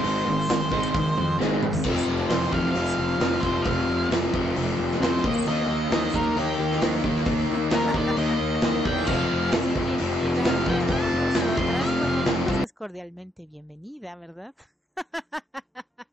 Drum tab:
CC |----------------|x---------------|----------------|----------------|
HH |o---o---o-------|----o---o---o---|o---o---o---o---|o---o---o---o---|
SD |----o-------o---|----o-------o---|----o------oo---|----o------oo--o|
T2 |--------------o-|----------------|----------------|----------------|
FT |---------------o|----------------|----------------|----------------|
BD |------o-o-------|o-----o-------o-|o-----o-------o-|------o-------o-|

CC |----------------|x---------------|----------------|
HH |o---o---o---o---|----o---o---o---|o---o---o---o---|
SD |----o-------o---|----o------oo--o|----o-------o---|
T2 |----------------|----------------|----------------|
FT |----------------|----------------|----------------|
BD |o-----o-------o-|o-----o-------o-|o-----o-------o-|